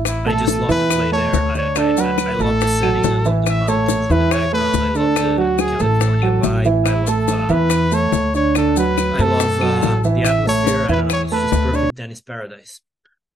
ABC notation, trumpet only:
X:1
M:4/4
L:1/8
Q:1/4=141
K:A
V:1 name="Trumpet"
E A2 B2 c2 c | A B2 A4 z | e c2 B c B2 A- | A F G A3 z2 |
E A2 B2 c2 c | A B2 A4 z | e c2 B c B2 c |]